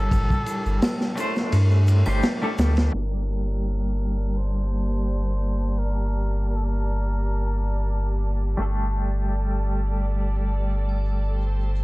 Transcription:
Already playing: clean electric guitar G3 D4 G4, muted trumpet A4
0.11 sub bass G1, kick, ride, shaker
0.30 kick, shaker
0.46 ride, shaker
0.66 sub bass G1, shaker
0.82 snare, ride, triangle, shaker
1.01 snare, shaker
1.16 clean electric guitar G3 A3 D4, ride, shaker
1.20 clean electric guitar C5
1.36 snare, shaker
1.52 sub bass G2, ride, shaker
1.71 shaker
1.87 ride, shaker
2.06 sub bass G1, clean electric guitar G3 A3 D4 C5, triangle, shaker
2.22 snare, ride, shaker
2.42 clean electric guitar G3 A3 D4 A4, shaker
2.58 sub bass D2, snare, ride, shaker
2.76 snare, ride, shaker
2.92 sub bass G1, clean electric guitar G3 A#3 D4, string section A#3 G4 D5 A5, muted trumpet A#4
2.97 clean electric guitar A#4
4.37 muted trumpet C5
5.24 triangle, shaker
5.79 muted trumpet A#4
6.11 shaker
6.49 muted trumpet A#4
6.56 muted trumpet A4
6.64 muted trumpet A#4
6.80 shaker
7.16 shaker
7.52 shaker
7.71 triangle, shaker
7.87 shaker
8.05 shaker
8.22 shaker
8.41 shaker
8.57 sub bass G1, clean electric guitar G3 A3 D4, string section A4 D5, shaker
8.62 clean electric guitar A4
8.93 shaker
9.12 shaker
9.29 shaker
9.47 shaker
9.63 shaker
9.83 shaker
10.00 shaker
10.18 shaker
10.34 shaker
10.54 shaker
10.70 shaker
10.89 triangle, shaker
11.05 shaker
11.24 shaker
11.41 string section C5, shaker
11.60 shaker
11.75 shaker

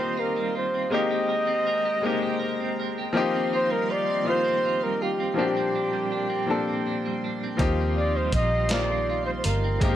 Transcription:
Already playing: clean electric guitar D#3 G3 F4, grand piano A#3 C4 D#4 F4 G4, analog synth pad G4 D#5 F5 C6, flugelhorn C5
0.00 clean electric guitar C4
0.17 clean electric guitar F4, flugelhorn A#4
0.37 clean electric guitar G3
0.55 clean electric guitar F4, flugelhorn C5
0.74 clean electric guitar C4
0.90 grand piano G#3 A#3 C4 D#4, clean electric guitar G#3 A#4, flugelhorn D#5, analog synth pad G5 A#5
0.94 analog synth pad G#3 C5, grand piano G4
1.10 clean electric guitar G4
1.29 clean electric guitar A#4
1.47 clean electric guitar C4
1.67 clean electric guitar A#4
1.85 clean electric guitar G4
2.02 grand piano G#3 A#3 C4 D#4, clean electric guitar G#3 A#4
2.06 grand piano G4
2.22 clean electric guitar G4
2.39 clean electric guitar A#4
2.60 clean electric guitar C4
2.80 clean electric guitar A#4
2.98 clean electric guitar G4
3.12 grand piano F3 A#3 C4, analog synth pad D#4 G4 F5 C6
3.16 clean electric guitar D#3 F4, grand piano D#4 G4
3.35 clean electric guitar C4
3.53 clean electric guitar F4, flugelhorn C5
3.71 clean electric guitar G3, flugelhorn A#4
3.90 clean electric guitar F4, flugelhorn D5
4.09 clean electric guitar C4
4.23 clean electric guitar D#3 F4, grand piano F3 A#3 C4 D#4
4.28 grand piano F4, flugelhorn C5
4.44 clean electric guitar C4
4.65 clean electric guitar F4
4.83 clean electric guitar G3, flugelhorn A#4
5.02 clean electric guitar F4, flugelhorn G4
5.20 clean electric guitar C4
5.34 clean electric guitar A#2, grand piano F3 A#3 C4 D4, analog synth pad A#3 D5 G5 C6
5.39 clean electric guitar D4, grand piano G4, flugelhorn G4
5.57 clean electric guitar C4
5.75 clean electric guitar D4
5.93 clean electric guitar G3
6.12 clean electric guitar D4
6.30 clean electric guitar C4
6.46 clean electric guitar A#2 D4, grand piano F3 A#3 C4 D4
6.50 grand piano A4
6.68 clean electric guitar C4
6.86 clean electric guitar D4
7.06 clean electric guitar G3
7.24 clean electric guitar D4
7.44 clean electric guitar C4
7.57 fingered electric bass D#2, grand piano F3 A#3 C4 D#4 G4, analog synth pad D#4 G4 F5, kick, closed hi-hat
7.62 clean electric guitar D#3 F4
7.81 clean electric guitar C4
7.97 clean electric guitar F4, flugelhorn D5
8.16 clean electric guitar G3, flugelhorn C5
8.32 fingered electric bass A#1, clean electric guitar F4, flugelhorn D#5, kick, closed hi-hat
8.55 clean electric guitar C4
8.69 clean electric guitar D#3 F4, grand piano F3 A#3 C4 D#4, flugelhorn D5, snare, closed hi-hat
8.74 grand piano F4
8.92 clean electric guitar C4
9.10 clean electric guitar F4
9.26 clean electric guitar G3, flugelhorn C5
9.38 flugelhorn C5
9.44 fingered electric bass G1, clean electric guitar F4, flugelhorn A#4, closed hi-hat
9.64 clean electric guitar C4
9.80 fingered electric bass G#1, grand piano G#3 A#3 C4 D#4, clean electric guitar G#3 A#4, analog synth pad G#3 G5 A#5, flugelhorn A#4, kick, closed hi-hat
9.85 grand piano G4

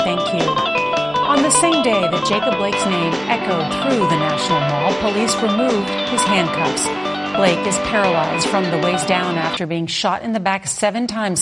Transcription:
Already playing: clean electric guitar D3 G3 C4
0.00 clean electric guitar E4, closed hi-hat
0.08 fingered electric bass C2, clean electric guitar D5
0.17 clean electric guitar A2 D5, closed hi-hat
0.27 clean electric guitar E5
0.37 fingered electric bass D2, clean electric guitar E4 D5, snare, closed hi-hat
0.48 clean electric guitar C5
0.56 fingered electric bass F#2, clean electric guitar E4 C5, kick, closed hi-hat
0.66 clean electric guitar E5
0.75 fingered electric bass A1, clean electric guitar D3 E4 B4, kick, closed hi-hat
0.86 clean electric guitar F#4
0.93 fingered electric bass D2, clean electric guitar D3 E4 E5, kick
0.98 closed hi-hat
1.14 clean electric guitar B4, kick, closed hi-hat
1.23 fingered electric bass G2, clean electric guitar C5
1.35 clean electric guitar C4 D5, snare, closed hi-hat
1.44 fingered electric bass D3, clean electric guitar C5
1.55 clean electric guitar G3 B4, closed hi-hat
1.64 fingered electric bass A1, clean electric guitar C5
1.72 clean electric guitar E4 E5, kick, closed hi-hat
1.83 fingered electric bass C2, clean electric guitar D5
1.92 clean electric guitar A2 D5, closed hi-hat
2.03 clean electric guitar E5
2.12 fingered electric bass D2, clean electric guitar E4 D5, snare
2.22 clean electric guitar C5
2.32 fingered electric bass F#2, clean electric guitar E4 C5, kick
2.42 clean electric guitar E5
2.51 fingered electric bass A1, clean electric guitar D3 F#4 B4, floor tom
2.72 fingered electric bass G1, clean electric guitar G2 B3 D4 F#4 B4, overdriven electric guitar G2 D3 G3 B3 D4, kick, closed hi-hat
2.82 clean electric guitar E5
2.91 clean electric guitar D4 D5, closed hi-hat
3.01 fingered electric bass B1, clean electric guitar B4
3.11 clean electric guitar E4 A4, snare, closed hi-hat
3.23 clean electric guitar F#4
3.31 fingered electric bass B1, clean electric guitar D3 B3 A4, closed hi-hat
3.42 clean electric guitar F#4
3.49 fingered electric bass G2, clean electric guitar B3 D5, closed hi-hat
3.60 clean electric guitar D4 F#5
3.70 clean electric guitar G2 G4 D5, closed hi-hat
3.81 fingered electric bass D2, clean electric guitar E5
3.90 clean electric guitar D4 D5, snare, closed hi-hat
4.00 fingered electric bass G2, clean electric guitar B4
4.10 overdriven electric guitar G2 D3 G3 B3 D4, clean electric guitar B3, kick, closed hi-hat
4.21 clean electric guitar D5
4.29 fingered electric bass D2, clean electric guitar G2 B3 D4 F#4, kick, closed hi-hat
4.41 clean electric guitar B4
4.49 fingered electric bass G1, clean electric guitar G2 B3 D4 F#4 B4, overdriven electric guitar G2 D3 G3 B3 D4, kick, closed hi-hat
4.61 clean electric guitar E5
4.69 clean electric guitar D4 D5, kick, closed hi-hat
4.77 fingered electric bass B1, clean electric guitar B4
4.88 clean electric guitar E4 A4, snare, closed hi-hat
4.99 clean electric guitar F#4
5.06 fingered electric bass G1, clean electric guitar D3 B3 A4, closed hi-hat
5.19 clean electric guitar F#4
5.26 fingered electric bass G2, clean electric guitar D4 D5, kick, closed hi-hat
5.38 clean electric guitar F#5
5.46 clean electric guitar G2 G4 D5
5.50 closed hi-hat
5.57 fingered electric bass F#1, clean electric guitar E5
5.65 clean electric guitar B3, closed hi-hat
5.69 clean electric guitar D5, snare
5.75 fingered electric bass G2, clean electric guitar D4 B4
5.84 overdriven electric guitar G2, clean electric guitar B3, kick, closed hi-hat
5.89 overdriven electric guitar D3 G3 B3 D4
5.98 clean electric guitar D5
6.04 fingered electric bass D2, clean electric guitar G2 B3 D4 F#4, kick, closed hi-hat
6.09 snare
6.18 clean electric guitar B4
6.25 fingered electric bass G1, clean electric guitar G2 B3 D4 F#4, overdriven electric guitar G2 D3 G3 B3, kick, closed hi-hat
6.29 overdriven electric guitar D4, clean electric guitar B4
6.38 clean electric guitar E5
6.45 clean electric guitar D4 D5, closed hi-hat
6.56 fingered electric bass B1, clean electric guitar B4
6.64 clean electric guitar E4 A4, snare, closed hi-hat
6.76 clean electric guitar F#4
6.84 fingered electric bass B1, clean electric guitar D3 B3 A4, closed hi-hat
6.96 clean electric guitar F#4
7.04 fingered electric bass G2, clean electric guitar D4 D5, snare, closed hi-hat
7.14 clean electric guitar F#5
7.23 clean electric guitar G2 G4 D5, snare, closed hi-hat
7.34 fingered electric bass D2, clean electric guitar E5
7.43 clean electric guitar B3 D5, snare, closed hi-hat
7.53 fingered electric bass G2, clean electric guitar D4 B4
7.63 overdriven electric guitar G2 D3 G3 B3 D4, clean electric guitar B3, kick, closed hi-hat
7.75 clean electric guitar D5
7.83 fingered electric bass D2, clean electric guitar G2 B3 D4 F#4, kick, snare, closed hi-hat
7.95 clean electric guitar B4
8.03 fingered electric bass G1, clean electric guitar G2 B3 D4 F#4 B4, overdriven electric guitar G2 D3 G3 B3 D4, kick, closed hi-hat
8.14 clean electric guitar E5
8.23 clean electric guitar D4 D5, kick, closed hi-hat
8.33 fingered electric bass B1, clean electric guitar B4
8.43 clean electric guitar E4 A4, snare, closed hi-hat
8.54 clean electric guitar F#4
8.62 fingered electric bass G1, clean electric guitar D3 B3 A4, closed hi-hat
8.73 clean electric guitar F#4
8.82 fingered electric bass G2, clean electric guitar D4 D5, kick, snare, closed hi-hat
8.94 clean electric guitar F#5
9.01 clean electric guitar G2 G4 D5, closed hi-hat
9.13 fingered electric bass F#1, clean electric guitar E5
9.21 clean electric guitar B3 D5, snare
9.31 fingered electric bass G2, clean electric guitar D4 B4
9.41 overdriven electric guitar G2 D3 G3 B3 D4, clean electric guitar B3, snare
9.54 clean electric guitar D5

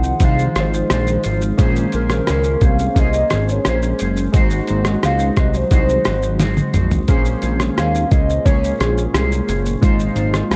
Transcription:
Already playing: analog synth bass C2, ambient pad D#3 F3 G#3 G#4, synth keys G#3 D#4 F4 C5, clean electric guitar D#4 C5, soft synth lead F#5
0.03 shaker
0.20 analog synth bass C2, synth keys G#3 D#4 F4 C5, clean electric guitar G#3 D#4, kick, closed hi-hat, shaker
0.24 clean electric guitar F4 C5, soft synth lead F5
0.39 shaker
0.56 analog synth bass G#1, clean electric guitar D#4 F4 C5, cross-stick, closed hi-hat, shaker
0.60 soft synth lead C5
0.74 shaker
0.90 analog synth bass A#1, clean electric guitar G#3 D#4 F4 C5, soft synth lead C5, cross-stick, closed hi-hat, shaker
1.07 shaker
1.24 analog synth bass G#1, clean electric guitar F4 C5, closed hi-hat, shaker
1.28 clean electric guitar D#4
1.41 shaker
1.57 analog synth bass A#1, synth keys A#3 C#4 G#4 C5, ambient pad A#3 C#4, clean electric guitar A#3 C#4 G#4 C5, kick, closed hi-hat, shaker
1.76 shaker
1.92 analog synth bass A#1, clean electric guitar C#4 G#4 C5, soft synth lead A#4, closed hi-hat, shaker
2.10 cross-stick, shaker
2.27 analog synth bass C#2, clean electric guitar A#3 C#4 G#4 C5, cross-stick, closed hi-hat, shaker
2.44 shaker
2.61 analog synth bass C2, clean electric guitar G#4 C5, soft synth lead F5, kick, closed hi-hat, shaker
2.66 clean electric guitar C#4
2.79 shaker
2.95 analog synth bass C2, synth keys A#3 C#4 G#4 C5, clean electric guitar A#3 C#4 G#4, kick, closed hi-hat, shaker
2.99 clean electric guitar C5, soft synth lead D#5
3.13 shaker
3.30 analog synth bass G#1, clean electric guitar G#4 C5, cross-stick, closed hi-hat, shaker
3.35 clean electric guitar C#4
3.49 soft synth lead C#5, shaker
3.65 analog synth bass A#1, clean electric guitar A#3 C#4 G#4, soft synth lead C5, cross-stick, closed hi-hat, shaker
3.69 clean electric guitar C5
3.82 shaker
3.99 analog synth bass F#1, clean electric guitar G#4 C5, closed hi-hat, shaker
4.04 clean electric guitar C#4
4.17 shaker
4.32 analog synth bass G#1, ambient pad D#3 F#3 G#3 C4 F#4, synth keys G#3 D#4 F#4 C5, clean electric guitar G#3 D#4 F#4, kick, closed hi-hat, shaker
4.37 clean electric guitar C5
4.50 shaker
4.67 analog synth bass G#1, clean electric guitar D#4 F#4 C5, closed hi-hat, shaker
4.85 cross-stick, shaker
5.03 analog synth bass C#2, clean electric guitar G#3 D#4 F#4 C5, soft synth lead F5, cross-stick, closed hi-hat, shaker
5.19 shaker
5.37 analog synth bass C2, clean electric guitar D#4 F#4 C5, soft synth lead D#5, kick, cross-stick, closed hi-hat, shaker
5.54 soft synth lead C5, shaker
5.71 analog synth bass C2, synth keys G#3 D#4 F#4 C5, clean electric guitar G#3 D#4 F#4 C5, soft synth lead C5, kick, closed hi-hat, shaker
5.89 shaker
6.05 analog synth bass G#1, clean electric guitar D#4 F#4 C5, cross-stick, closed hi-hat, shaker
6.22 shaker
6.39 clean electric guitar G#3 D#4 F#4 C5, snare, closed hi-hat, shaker
6.57 high tom, shaker
6.73 analog synth bass A#1, clean electric guitar D#4 F#4 C5, closed hi-hat, mid tom, shaker
6.91 floor tom, shaker
7.07 analog synth bass A#1, ambient pad A#2 A#3 C#4 F4, clean electric guitar A#3 C#4 G#4 C5, synth keys A#3 C#4 G#4 C5, kick, closed hi-hat, shaker
7.25 shaker
7.42 analog synth bass A#1, clean electric guitar C#4 G#4 C5, closed hi-hat, shaker
7.60 cross-stick, shaker
7.76 analog synth bass D#2, clean electric guitar A#3 C#4 G#4 C5, soft synth lead F5, cross-stick, closed hi-hat, shaker
7.95 shaker
8.11 analog synth bass C#2, clean electric guitar C#4 G#4 C5, soft synth lead D#5, kick, closed hi-hat, shaker
8.30 shaker
8.45 analog synth bass C#2, synth keys A#3 C#4 G#4 C#5, clean electric guitar A#3 C#4 G#4, soft synth lead C#5, kick, closed hi-hat, shaker
8.64 shaker
8.79 analog synth bass A#1, clean electric guitar C#4 G#4 C5, soft synth lead G#4, cross-stick, closed hi-hat, shaker
8.98 shaker
9.13 analog synth bass C2, clean electric guitar A#3 C#4 G#4 C5, soft synth lead G#4, cross-stick, closed hi-hat, shaker
9.32 shaker
9.47 analog synth bass F#1, clean electric guitar C#4 G#4 C5, closed hi-hat, shaker
9.66 shaker
9.81 analog synth bass G#1, ambient pad F3 D#4 G#4, synth keys G#3 D#4 F4 C5, clean electric guitar G#3 D#4 F4 C5, kick, closed hi-hat, shaker
9.99 shaker
10.16 analog synth bass G#1, clean electric guitar D#4 F4 C5, closed hi-hat, shaker
10.34 cross-stick, shaker
10.51 analog synth bass C#2, clean electric guitar G#3 D#4, cross-stick, closed hi-hat, shaker

